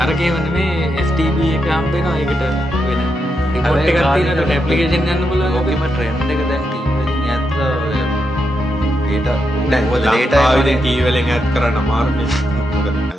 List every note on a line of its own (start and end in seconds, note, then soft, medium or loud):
0.00 0.96 C#3 medium
0.00 0.97 F3 medium
0.00 0.98 F3 medium
0.00 0.99 G#3 medium
0.00 1.19 G#3 medium
0.00 0.33 C#4 medium
0.00 1.01 C#4 medium
0.00 0.10 G#4 medium
0.00 2.69 G#4 medium
0.00 2.69 C#5 medium
0.00 0.97 F5 loud
0.00 2.70 F5 medium
0.00 2.68 A#5 medium
0.12 0.50 C#2 loud
0.12 0.54 G#4 medium
0.34 0.76 C#4 medium
0.56 0.94 D#2 loud
0.56 1.41 G#4 medium
0.77 1.63 C#4 medium
0.97 1.37 C#2 loud
0.97 2.28 C#3 medium
0.97 2.72 F3 medium
0.97 2.29 F3 medium
0.97 2.29 G#3 medium
0.97 1.65 D#5 loud
1.02 2.27 C#4 medium
1.20 2.81 G#3 medium
1.42 1.80 C#2 medium
1.42 1.85 G#4 medium
1.63 2.06 C#4 medium
1.63 2.30 C#5 loud
1.85 2.24 C#2 loud
1.85 2.28 G#4 medium
2.08 2.50 C#4 medium
2.28 2.67 C#2 medium
2.28 2.73 G#3 medium
2.28 2.72 C#4 medium
2.28 2.82 G#4 medium
2.28 2.71 F5 loud
2.33 2.72 F3 soft
2.51 2.81 C#4 medium
2.69 3.11 C#2 loud
2.69 4.43 C#3 medium
2.69 4.45 F#3 medium
2.69 4.46 F#3 medium
2.69 6.17 B4 medium
2.69 4.42 D#5 loud
2.69 6.17 F#5 medium
2.73 4.47 B3 medium
2.73 4.49 D#4 medium
2.73 6.17 D#5 medium
2.73 9.65 D#6 medium
2.94 4.68 B3 medium
3.15 3.57 F#4 medium
3.37 3.57 C#2 loud
3.37 3.81 D#4 medium
3.59 3.98 C#2 loud
3.59 4.02 F#4 medium
3.81 4.25 D#4 medium
4.03 4.41 D#2 medium
4.03 4.90 F#4 medium
4.26 5.12 D#4 medium
4.44 4.85 C#2 medium
4.44 5.76 C#3 medium
4.44 5.77 F#3 medium
4.44 6.29 F#3 medium
4.44 5.77 B3 medium
4.50 5.75 D#4 medium
4.69 6.19 B3 medium
4.90 5.28 C#2 loud
4.90 5.32 F#4 medium
5.12 5.54 D#4 medium
5.33 5.72 C#2 loud
5.33 5.75 F#4 medium
5.55 5.97 D#4 medium
5.75 6.15 C#2 loud
5.75 6.21 B3 medium
5.75 6.20 D#4 medium
5.75 6.29 F#4 medium
5.81 6.21 F#3 medium
5.98 6.85 D#4 medium
6.18 6.58 C#2 loud
6.18 7.92 C#3 medium
6.18 7.94 G#3 medium
6.18 7.94 C4 loud
6.18 13.12 G#4 medium
6.18 7.04 C5 loud
6.18 13.12 D#5 medium
6.18 13.12 C6 medium
6.26 7.97 D#4 medium
6.64 7.07 G#4 medium
6.86 7.05 C#2 loud
6.86 7.28 D#4 medium
7.07 7.51 C#2 loud
7.07 7.51 G#4 medium
7.07 7.51 D#5 loud
7.29 7.71 D#4 medium
7.51 7.89 D#2 loud
7.51 8.38 G#4 medium
7.51 7.95 C#5 loud
7.72 8.59 D#4 medium
7.93 8.32 C#2 loud
7.93 9.24 C#3 medium
7.93 9.28 G#3 medium
7.93 8.15 C4 medium
7.93 9.26 C4 medium
7.93 12.26 C5 loud
7.98 9.22 D#4 medium
8.16 9.68 C4 medium
8.37 8.76 C#2 medium
8.37 8.82 G#4 medium
8.60 9.03 D#4 medium
8.81 9.19 C#2 loud
8.81 9.25 G#4 medium
9.04 9.46 D#4 medium
9.23 9.63 C#2 loud
9.23 9.69 C4 medium
9.23 9.67 D#4 medium
9.23 10.11 G#4 medium
9.29 9.67 G#3 medium
9.48 10.33 D#4 medium
9.65 10.06 C#2 loud
9.65 11.40 C#3 loud
9.65 11.42 G#3 medium
9.65 9.90 C4 medium
9.65 13.12 F6 medium
9.71 11.44 C4 loud
9.71 11.45 D#4 loud
9.90 11.42 C4 medium
10.12 10.56 G#4 medium
10.34 10.53 C#2 loud
10.34 10.77 D#4 medium
10.55 10.93 C#2 loud
10.55 10.99 G#4 medium
10.78 11.20 D#4 medium
10.99 11.37 D#2 loud
10.99 11.86 G#4 medium
11.21 12.06 D#4 medium
11.41 11.81 C#2 loud
11.41 12.72 C#3 medium
11.41 12.76 G#3 medium
11.41 11.64 C4 medium
11.41 12.74 C4 medium
11.46 12.70 D#4 medium
11.64 13.12 C4 medium
11.86 12.24 C#2 loud
11.86 12.28 G#4 medium
12.07 12.50 D#4 medium
12.29 12.68 C#2 loud
12.29 12.72 G#4 medium
12.51 12.93 D#4 medium
12.71 13.11 C#2 loud
12.71 13.12 C4 medium
12.71 13.12 D#4 medium
12.71 13.12 G#4 medium
12.77 13.12 G#3 medium
12.94 13.12 D#4 medium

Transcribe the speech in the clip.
අරකේම නෙමේ STB එක හම්බ වෙනවා ඒකට වෙන රිමෝට් එකක් තියෙනවා. දැන් ඇප්ලිකේෂන් යන්න පුළුවන් ලෝකෙම ට්‍රෙන්ඩ් එක දැන් ටීවී වලින් ඈත් වෙලා ඔය ඩේටා දැන් ලංකාවේ ඩේටා ටීවී වලින් ඇඩ් කරන්න අමාරුනේ. මොකද ඒක